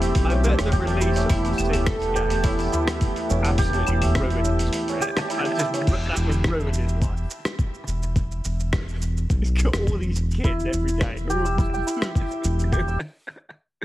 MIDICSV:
0, 0, Header, 1, 7, 480
1, 0, Start_track
1, 0, Key_signature, 1, "minor"
1, 0, Tempo, 571429
1, 1091, Time_signature, 4, 2, 24, 8
1, 10923, End_track
2, 0, Start_track
2, 0, Title_t, "Santur"
2, 0, Program_c, 0, 15
2, 0, Note_on_c, 0, 64, 74
2, 0, Note_on_c, 0, 67, 105
2, 0, Note_on_c, 0, 76, 76
2, 0, Note_on_c, 0, 81, 80
2, 605, Note_off_c, 0, 67, 0
2, 608, Note_on_c, 0, 67, 98
2, 732, Note_off_c, 0, 81, 0
2, 736, Note_on_c, 0, 81, 81
2, 845, Note_off_c, 0, 64, 0
2, 848, Note_on_c, 0, 64, 68
2, 973, Note_off_c, 0, 76, 0
2, 976, Note_on_c, 0, 76, 79
2, 1083, Note_off_c, 0, 64, 0
2, 1087, Note_on_c, 0, 64, 84
2, 1806, Note_off_c, 0, 67, 0
2, 1809, Note_on_c, 0, 67, 96
2, 1935, Note_off_c, 0, 81, 0
2, 1938, Note_on_c, 0, 81, 75
2, 2047, Note_off_c, 0, 64, 0
2, 2051, Note_on_c, 0, 64, 86
2, 2174, Note_off_c, 0, 76, 0
2, 2178, Note_on_c, 0, 76, 76
2, 2288, Note_off_c, 0, 64, 0
2, 2291, Note_on_c, 0, 64, 79
2, 3007, Note_off_c, 0, 67, 0
2, 3010, Note_on_c, 0, 67, 109
2, 3135, Note_off_c, 0, 81, 0
2, 3138, Note_on_c, 0, 81, 78
2, 3249, Note_off_c, 0, 64, 0
2, 3252, Note_on_c, 0, 64, 74
2, 3377, Note_off_c, 0, 76, 0
2, 3381, Note_on_c, 0, 76, 81
2, 3489, Note_off_c, 0, 64, 0
2, 3492, Note_on_c, 0, 64, 85
2, 4209, Note_off_c, 0, 67, 0
2, 4213, Note_on_c, 0, 67, 110
2, 4337, Note_off_c, 0, 81, 0
2, 4340, Note_on_c, 0, 81, 79
2, 4450, Note_off_c, 0, 64, 0
2, 4454, Note_on_c, 0, 64, 82
2, 4578, Note_off_c, 0, 76, 0
2, 4581, Note_on_c, 0, 76, 78
2, 4690, Note_off_c, 0, 64, 0
2, 4693, Note_on_c, 0, 64, 77
2, 5963, Note_off_c, 0, 81, 0
2, 6511, Note_off_c, 0, 76, 0
2, 6849, Note_off_c, 0, 67, 0
2, 7618, Note_off_c, 0, 64, 0
2, 8770, Note_on_c, 0, 64, 84
2, 9489, Note_on_c, 0, 67, 88
2, 9616, Note_on_c, 0, 88, 78
2, 9725, Note_off_c, 0, 64, 0
2, 9728, Note_on_c, 0, 64, 78
2, 9858, Note_on_c, 0, 79, 72
2, 9965, Note_off_c, 0, 64, 0
2, 9969, Note_on_c, 0, 64, 72
2, 10686, Note_off_c, 0, 67, 0
2, 10689, Note_on_c, 0, 67, 97
2, 10814, Note_off_c, 0, 88, 0
2, 10818, Note_on_c, 0, 88, 69
2, 10923, Note_off_c, 0, 64, 0
2, 10923, Note_off_c, 0, 67, 0
2, 10923, Note_off_c, 0, 79, 0
2, 10923, Note_off_c, 0, 88, 0
2, 10923, End_track
3, 0, Start_track
3, 0, Title_t, "Oud"
3, 0, Program_c, 1, 24
3, 1090, Note_on_c, 1, 64, 104
3, 1563, Note_off_c, 1, 64, 0
3, 1566, Note_on_c, 1, 69, 109
3, 2015, Note_off_c, 1, 69, 0
3, 2046, Note_on_c, 1, 64, 94
3, 4415, Note_off_c, 1, 64, 0
3, 10923, End_track
4, 0, Start_track
4, 0, Title_t, "Analog synth pad"
4, 0, Program_c, 2, 89
4, 0, Note_on_c, 2, 52, 80
4, 0, Note_on_c, 2, 57, 76
4, 0, Note_on_c, 2, 60, 78
4, 0, Note_on_c, 2, 67, 91
4, 1059, Note_off_c, 2, 60, 0
4, 1088, Note_on_c, 2, 59, 78
4, 4896, Note_off_c, 2, 59, 0
4, 4898, Note_off_c, 2, 57, 0
4, 4899, Note_off_c, 2, 52, 0
4, 4899, Note_off_c, 2, 67, 0
4, 10923, End_track
5, 0, Start_track
5, 0, Title_t, "Analog synth bass"
5, 0, Program_c, 3, 38
5, 0, Note_on_c, 3, 28, 87
5, 95, Note_off_c, 3, 28, 0
5, 131, Note_on_c, 3, 35, 90
5, 458, Note_off_c, 3, 35, 0
5, 497, Note_on_c, 3, 28, 86
5, 1054, Note_off_c, 3, 28, 0
5, 1091, Note_on_c, 3, 28, 98
5, 1286, Note_off_c, 3, 28, 0
5, 1333, Note_on_c, 3, 28, 85
5, 2256, Note_off_c, 3, 28, 0
5, 2771, Note_on_c, 3, 28, 94
5, 3215, Note_off_c, 3, 28, 0
5, 3252, Note_on_c, 3, 28, 90
5, 3936, Note_off_c, 3, 28, 0
5, 4935, Note_on_c, 3, 28, 91
5, 5128, Note_off_c, 3, 28, 0
5, 5174, Note_on_c, 3, 28, 82
5, 6097, Note_off_c, 3, 28, 0
5, 6612, Note_on_c, 3, 28, 91
5, 7056, Note_off_c, 3, 28, 0
5, 7094, Note_on_c, 3, 28, 83
5, 7777, Note_off_c, 3, 28, 0
5, 7812, Note_on_c, 3, 35, 84
5, 8138, Note_off_c, 3, 35, 0
5, 8178, Note_on_c, 3, 28, 86
5, 8735, Note_off_c, 3, 28, 0
5, 8773, Note_on_c, 3, 28, 100
5, 8967, Note_off_c, 3, 28, 0
5, 9011, Note_on_c, 3, 28, 82
5, 9935, Note_off_c, 3, 28, 0
5, 10449, Note_on_c, 3, 28, 92
5, 10894, Note_off_c, 3, 28, 0
5, 10923, End_track
6, 0, Start_track
6, 0, Title_t, "Tabla"
6, 262, Note_on_c, 9, 60, 78
6, 346, Note_off_c, 9, 60, 0
6, 502, Note_on_c, 9, 60, 82
6, 586, Note_off_c, 9, 60, 0
6, 734, Note_on_c, 9, 63, 32
6, 818, Note_off_c, 9, 63, 0
6, 973, Note_on_c, 9, 63, 70
6, 976, Note_on_c, 9, 60, 84
6, 1057, Note_off_c, 9, 63, 0
6, 1060, Note_off_c, 9, 60, 0
6, 1217, Note_on_c, 9, 60, 66
6, 1301, Note_off_c, 9, 60, 0
6, 1458, Note_on_c, 9, 64, 78
6, 1463, Note_on_c, 9, 60, 62
6, 1542, Note_off_c, 9, 64, 0
6, 1547, Note_off_c, 9, 60, 0
6, 1813, Note_on_c, 9, 64, 80
6, 1897, Note_off_c, 9, 64, 0
6, 2049, Note_on_c, 9, 60, 85
6, 2133, Note_off_c, 9, 60, 0
6, 2295, Note_on_c, 9, 64, 86
6, 2379, Note_off_c, 9, 64, 0
6, 2660, Note_on_c, 9, 63, 41
6, 2744, Note_off_c, 9, 63, 0
6, 2777, Note_on_c, 9, 60, 77
6, 2861, Note_off_c, 9, 60, 0
6, 2901, Note_on_c, 9, 63, 64
6, 2985, Note_off_c, 9, 63, 0
6, 3144, Note_on_c, 9, 60, 72
6, 3228, Note_off_c, 9, 60, 0
6, 3250, Note_on_c, 9, 63, 52
6, 3334, Note_off_c, 9, 63, 0
6, 3379, Note_on_c, 9, 64, 95
6, 3381, Note_on_c, 9, 60, 70
6, 3463, Note_off_c, 9, 64, 0
6, 3465, Note_off_c, 9, 60, 0
6, 3729, Note_on_c, 9, 63, 69
6, 3737, Note_on_c, 9, 64, 91
6, 3813, Note_off_c, 9, 63, 0
6, 3821, Note_off_c, 9, 64, 0
6, 4111, Note_on_c, 9, 60, 82
6, 4195, Note_off_c, 9, 60, 0
6, 4344, Note_on_c, 9, 60, 77
6, 4428, Note_off_c, 9, 60, 0
6, 4584, Note_on_c, 9, 63, 39
6, 4668, Note_off_c, 9, 63, 0
6, 4820, Note_on_c, 9, 60, 75
6, 4822, Note_on_c, 9, 63, 65
6, 4904, Note_off_c, 9, 60, 0
6, 4906, Note_off_c, 9, 63, 0
6, 10923, End_track
7, 0, Start_track
7, 0, Title_t, "Drums"
7, 14, Note_on_c, 9, 46, 45
7, 20, Note_on_c, 9, 82, 32
7, 98, Note_off_c, 9, 46, 0
7, 104, Note_off_c, 9, 82, 0
7, 125, Note_on_c, 9, 46, 59
7, 130, Note_on_c, 9, 36, 102
7, 131, Note_on_c, 9, 82, 43
7, 209, Note_off_c, 9, 46, 0
7, 214, Note_off_c, 9, 36, 0
7, 215, Note_off_c, 9, 82, 0
7, 253, Note_on_c, 9, 46, 29
7, 258, Note_on_c, 9, 82, 21
7, 337, Note_off_c, 9, 46, 0
7, 342, Note_off_c, 9, 82, 0
7, 369, Note_on_c, 9, 82, 76
7, 453, Note_off_c, 9, 82, 0
7, 493, Note_on_c, 9, 37, 71
7, 493, Note_on_c, 9, 46, 45
7, 498, Note_on_c, 9, 82, 31
7, 577, Note_off_c, 9, 37, 0
7, 577, Note_off_c, 9, 46, 0
7, 582, Note_off_c, 9, 82, 0
7, 605, Note_on_c, 9, 46, 55
7, 610, Note_on_c, 9, 36, 102
7, 610, Note_on_c, 9, 82, 44
7, 689, Note_off_c, 9, 46, 0
7, 694, Note_off_c, 9, 36, 0
7, 694, Note_off_c, 9, 82, 0
7, 733, Note_on_c, 9, 46, 32
7, 738, Note_on_c, 9, 82, 21
7, 817, Note_off_c, 9, 46, 0
7, 822, Note_off_c, 9, 82, 0
7, 851, Note_on_c, 9, 82, 73
7, 935, Note_off_c, 9, 82, 0
7, 975, Note_on_c, 9, 46, 45
7, 980, Note_on_c, 9, 82, 36
7, 1059, Note_off_c, 9, 46, 0
7, 1064, Note_off_c, 9, 82, 0
7, 1088, Note_on_c, 9, 46, 59
7, 1090, Note_on_c, 9, 36, 104
7, 1093, Note_on_c, 9, 82, 43
7, 1172, Note_off_c, 9, 46, 0
7, 1174, Note_off_c, 9, 36, 0
7, 1177, Note_off_c, 9, 82, 0
7, 1216, Note_on_c, 9, 46, 33
7, 1222, Note_on_c, 9, 82, 21
7, 1300, Note_off_c, 9, 46, 0
7, 1306, Note_off_c, 9, 82, 0
7, 1327, Note_on_c, 9, 75, 86
7, 1332, Note_on_c, 9, 82, 83
7, 1411, Note_off_c, 9, 75, 0
7, 1416, Note_off_c, 9, 82, 0
7, 1456, Note_on_c, 9, 46, 44
7, 1456, Note_on_c, 9, 75, 61
7, 1461, Note_on_c, 9, 82, 32
7, 1540, Note_off_c, 9, 46, 0
7, 1540, Note_off_c, 9, 75, 0
7, 1545, Note_off_c, 9, 82, 0
7, 1567, Note_on_c, 9, 37, 74
7, 1567, Note_on_c, 9, 46, 56
7, 1570, Note_on_c, 9, 36, 95
7, 1572, Note_on_c, 9, 82, 43
7, 1651, Note_off_c, 9, 37, 0
7, 1651, Note_off_c, 9, 46, 0
7, 1654, Note_off_c, 9, 36, 0
7, 1656, Note_off_c, 9, 82, 0
7, 1695, Note_on_c, 9, 46, 31
7, 1700, Note_on_c, 9, 82, 20
7, 1779, Note_off_c, 9, 46, 0
7, 1784, Note_off_c, 9, 82, 0
7, 1813, Note_on_c, 9, 82, 71
7, 1897, Note_off_c, 9, 82, 0
7, 1935, Note_on_c, 9, 46, 49
7, 1940, Note_on_c, 9, 82, 32
7, 2019, Note_off_c, 9, 46, 0
7, 2024, Note_off_c, 9, 82, 0
7, 2047, Note_on_c, 9, 46, 60
7, 2051, Note_on_c, 9, 36, 102
7, 2052, Note_on_c, 9, 82, 44
7, 2131, Note_off_c, 9, 46, 0
7, 2135, Note_off_c, 9, 36, 0
7, 2136, Note_off_c, 9, 82, 0
7, 2175, Note_on_c, 9, 46, 31
7, 2180, Note_on_c, 9, 82, 22
7, 2259, Note_off_c, 9, 46, 0
7, 2264, Note_off_c, 9, 82, 0
7, 2293, Note_on_c, 9, 82, 74
7, 2377, Note_off_c, 9, 82, 0
7, 2415, Note_on_c, 9, 37, 81
7, 2415, Note_on_c, 9, 46, 50
7, 2420, Note_on_c, 9, 82, 32
7, 2499, Note_off_c, 9, 37, 0
7, 2499, Note_off_c, 9, 46, 0
7, 2504, Note_off_c, 9, 82, 0
7, 2528, Note_on_c, 9, 46, 58
7, 2531, Note_on_c, 9, 36, 103
7, 2533, Note_on_c, 9, 82, 42
7, 2612, Note_off_c, 9, 46, 0
7, 2615, Note_off_c, 9, 36, 0
7, 2617, Note_off_c, 9, 82, 0
7, 2656, Note_on_c, 9, 46, 32
7, 2661, Note_on_c, 9, 82, 22
7, 2740, Note_off_c, 9, 46, 0
7, 2745, Note_off_c, 9, 82, 0
7, 2771, Note_on_c, 9, 82, 78
7, 2855, Note_off_c, 9, 82, 0
7, 2894, Note_on_c, 9, 46, 51
7, 2899, Note_on_c, 9, 82, 33
7, 2978, Note_off_c, 9, 46, 0
7, 2983, Note_off_c, 9, 82, 0
7, 3007, Note_on_c, 9, 46, 59
7, 3012, Note_on_c, 9, 36, 110
7, 3012, Note_on_c, 9, 82, 42
7, 3091, Note_off_c, 9, 46, 0
7, 3096, Note_off_c, 9, 36, 0
7, 3096, Note_off_c, 9, 82, 0
7, 3135, Note_on_c, 9, 46, 33
7, 3140, Note_on_c, 9, 82, 22
7, 3219, Note_off_c, 9, 46, 0
7, 3224, Note_off_c, 9, 82, 0
7, 3247, Note_on_c, 9, 75, 89
7, 3252, Note_on_c, 9, 82, 81
7, 3331, Note_off_c, 9, 75, 0
7, 3336, Note_off_c, 9, 82, 0
7, 3373, Note_on_c, 9, 46, 49
7, 3373, Note_on_c, 9, 75, 63
7, 3378, Note_on_c, 9, 82, 33
7, 3457, Note_off_c, 9, 46, 0
7, 3457, Note_off_c, 9, 75, 0
7, 3462, Note_off_c, 9, 82, 0
7, 3487, Note_on_c, 9, 37, 74
7, 3487, Note_on_c, 9, 46, 55
7, 3492, Note_on_c, 9, 36, 110
7, 3492, Note_on_c, 9, 82, 40
7, 3571, Note_off_c, 9, 37, 0
7, 3571, Note_off_c, 9, 46, 0
7, 3576, Note_off_c, 9, 36, 0
7, 3576, Note_off_c, 9, 82, 0
7, 3615, Note_on_c, 9, 46, 31
7, 3620, Note_on_c, 9, 82, 20
7, 3699, Note_off_c, 9, 46, 0
7, 3704, Note_off_c, 9, 82, 0
7, 3733, Note_on_c, 9, 82, 81
7, 3817, Note_off_c, 9, 82, 0
7, 3858, Note_on_c, 9, 46, 47
7, 3863, Note_on_c, 9, 82, 34
7, 3942, Note_off_c, 9, 46, 0
7, 3947, Note_off_c, 9, 82, 0
7, 3970, Note_on_c, 9, 46, 57
7, 3975, Note_on_c, 9, 82, 44
7, 4054, Note_off_c, 9, 46, 0
7, 4059, Note_off_c, 9, 82, 0
7, 4099, Note_on_c, 9, 46, 33
7, 4104, Note_on_c, 9, 82, 23
7, 4183, Note_off_c, 9, 46, 0
7, 4188, Note_off_c, 9, 82, 0
7, 4216, Note_on_c, 9, 82, 78
7, 4300, Note_off_c, 9, 82, 0
7, 4340, Note_on_c, 9, 37, 82
7, 4340, Note_on_c, 9, 46, 50
7, 4345, Note_on_c, 9, 82, 32
7, 4424, Note_off_c, 9, 37, 0
7, 4424, Note_off_c, 9, 46, 0
7, 4429, Note_off_c, 9, 82, 0
7, 4452, Note_on_c, 9, 46, 60
7, 4457, Note_on_c, 9, 82, 42
7, 4536, Note_off_c, 9, 46, 0
7, 4541, Note_off_c, 9, 82, 0
7, 4579, Note_on_c, 9, 46, 32
7, 4584, Note_on_c, 9, 82, 21
7, 4663, Note_off_c, 9, 46, 0
7, 4668, Note_off_c, 9, 82, 0
7, 4696, Note_on_c, 9, 82, 75
7, 4780, Note_off_c, 9, 82, 0
7, 4820, Note_on_c, 9, 46, 47
7, 4825, Note_on_c, 9, 82, 34
7, 4904, Note_off_c, 9, 46, 0
7, 4909, Note_off_c, 9, 82, 0
7, 4932, Note_on_c, 9, 49, 83
7, 4934, Note_on_c, 9, 36, 94
7, 4938, Note_on_c, 9, 82, 41
7, 5016, Note_off_c, 9, 49, 0
7, 5018, Note_off_c, 9, 36, 0
7, 5022, Note_off_c, 9, 82, 0
7, 5066, Note_on_c, 9, 82, 21
7, 5150, Note_off_c, 9, 82, 0
7, 5177, Note_on_c, 9, 82, 75
7, 5261, Note_off_c, 9, 82, 0
7, 5306, Note_on_c, 9, 82, 32
7, 5390, Note_off_c, 9, 82, 0
7, 5412, Note_on_c, 9, 37, 78
7, 5414, Note_on_c, 9, 36, 105
7, 5417, Note_on_c, 9, 82, 40
7, 5496, Note_off_c, 9, 37, 0
7, 5498, Note_off_c, 9, 36, 0
7, 5501, Note_off_c, 9, 82, 0
7, 5545, Note_on_c, 9, 82, 19
7, 5629, Note_off_c, 9, 82, 0
7, 5656, Note_on_c, 9, 82, 76
7, 5740, Note_off_c, 9, 82, 0
7, 5783, Note_on_c, 9, 82, 32
7, 5867, Note_off_c, 9, 82, 0
7, 5894, Note_on_c, 9, 36, 102
7, 5896, Note_on_c, 9, 82, 41
7, 5978, Note_off_c, 9, 36, 0
7, 5980, Note_off_c, 9, 82, 0
7, 6024, Note_on_c, 9, 82, 21
7, 6108, Note_off_c, 9, 82, 0
7, 6136, Note_on_c, 9, 82, 73
7, 6220, Note_off_c, 9, 82, 0
7, 6260, Note_on_c, 9, 37, 79
7, 6265, Note_on_c, 9, 82, 32
7, 6344, Note_off_c, 9, 37, 0
7, 6349, Note_off_c, 9, 82, 0
7, 6373, Note_on_c, 9, 36, 98
7, 6376, Note_on_c, 9, 82, 43
7, 6457, Note_off_c, 9, 36, 0
7, 6460, Note_off_c, 9, 82, 0
7, 6504, Note_on_c, 9, 82, 20
7, 6588, Note_off_c, 9, 82, 0
7, 6615, Note_on_c, 9, 82, 73
7, 6699, Note_off_c, 9, 82, 0
7, 6742, Note_on_c, 9, 82, 30
7, 6826, Note_off_c, 9, 82, 0
7, 6853, Note_on_c, 9, 36, 96
7, 6854, Note_on_c, 9, 82, 43
7, 6937, Note_off_c, 9, 36, 0
7, 6938, Note_off_c, 9, 82, 0
7, 6984, Note_on_c, 9, 82, 22
7, 7068, Note_off_c, 9, 82, 0
7, 7094, Note_on_c, 9, 82, 81
7, 7178, Note_off_c, 9, 82, 0
7, 7223, Note_on_c, 9, 82, 33
7, 7307, Note_off_c, 9, 82, 0
7, 7331, Note_on_c, 9, 37, 79
7, 7333, Note_on_c, 9, 36, 106
7, 7336, Note_on_c, 9, 82, 43
7, 7415, Note_off_c, 9, 37, 0
7, 7417, Note_off_c, 9, 36, 0
7, 7420, Note_off_c, 9, 82, 0
7, 7464, Note_on_c, 9, 82, 20
7, 7548, Note_off_c, 9, 82, 0
7, 7576, Note_on_c, 9, 82, 75
7, 7660, Note_off_c, 9, 82, 0
7, 7704, Note_on_c, 9, 82, 32
7, 7788, Note_off_c, 9, 82, 0
7, 7812, Note_on_c, 9, 36, 103
7, 7814, Note_on_c, 9, 82, 42
7, 7896, Note_off_c, 9, 36, 0
7, 7898, Note_off_c, 9, 82, 0
7, 7942, Note_on_c, 9, 82, 21
7, 8026, Note_off_c, 9, 82, 0
7, 8054, Note_on_c, 9, 82, 74
7, 8138, Note_off_c, 9, 82, 0
7, 8177, Note_on_c, 9, 37, 78
7, 8182, Note_on_c, 9, 82, 33
7, 8261, Note_off_c, 9, 37, 0
7, 8266, Note_off_c, 9, 82, 0
7, 8292, Note_on_c, 9, 36, 105
7, 8293, Note_on_c, 9, 82, 42
7, 8376, Note_off_c, 9, 36, 0
7, 8377, Note_off_c, 9, 82, 0
7, 8421, Note_on_c, 9, 82, 21
7, 8505, Note_off_c, 9, 82, 0
7, 8533, Note_on_c, 9, 82, 79
7, 8617, Note_off_c, 9, 82, 0
7, 8661, Note_on_c, 9, 82, 33
7, 8745, Note_off_c, 9, 82, 0
7, 8771, Note_on_c, 9, 36, 104
7, 8774, Note_on_c, 9, 82, 40
7, 8855, Note_off_c, 9, 36, 0
7, 8858, Note_off_c, 9, 82, 0
7, 8900, Note_on_c, 9, 82, 21
7, 8984, Note_off_c, 9, 82, 0
7, 9013, Note_on_c, 9, 82, 78
7, 9097, Note_off_c, 9, 82, 0
7, 9139, Note_on_c, 9, 82, 35
7, 9223, Note_off_c, 9, 82, 0
7, 9247, Note_on_c, 9, 37, 74
7, 9251, Note_on_c, 9, 36, 102
7, 9252, Note_on_c, 9, 82, 41
7, 9331, Note_off_c, 9, 37, 0
7, 9335, Note_off_c, 9, 36, 0
7, 9336, Note_off_c, 9, 82, 0
7, 9381, Note_on_c, 9, 82, 21
7, 9465, Note_off_c, 9, 82, 0
7, 9494, Note_on_c, 9, 82, 78
7, 9578, Note_off_c, 9, 82, 0
7, 9622, Note_on_c, 9, 82, 34
7, 9706, Note_off_c, 9, 82, 0
7, 9730, Note_on_c, 9, 36, 104
7, 9736, Note_on_c, 9, 82, 43
7, 9814, Note_off_c, 9, 36, 0
7, 9820, Note_off_c, 9, 82, 0
7, 9863, Note_on_c, 9, 82, 21
7, 9947, Note_off_c, 9, 82, 0
7, 9976, Note_on_c, 9, 82, 75
7, 10060, Note_off_c, 9, 82, 0
7, 10097, Note_on_c, 9, 37, 76
7, 10102, Note_on_c, 9, 82, 32
7, 10181, Note_off_c, 9, 37, 0
7, 10186, Note_off_c, 9, 82, 0
7, 10210, Note_on_c, 9, 36, 105
7, 10213, Note_on_c, 9, 82, 44
7, 10294, Note_off_c, 9, 36, 0
7, 10297, Note_off_c, 9, 82, 0
7, 10341, Note_on_c, 9, 82, 22
7, 10425, Note_off_c, 9, 82, 0
7, 10451, Note_on_c, 9, 82, 76
7, 10535, Note_off_c, 9, 82, 0
7, 10579, Note_on_c, 9, 82, 35
7, 10663, Note_off_c, 9, 82, 0
7, 10690, Note_on_c, 9, 36, 106
7, 10692, Note_on_c, 9, 82, 41
7, 10774, Note_off_c, 9, 36, 0
7, 10776, Note_off_c, 9, 82, 0
7, 10819, Note_on_c, 9, 82, 22
7, 10903, Note_off_c, 9, 82, 0
7, 10923, End_track
0, 0, End_of_file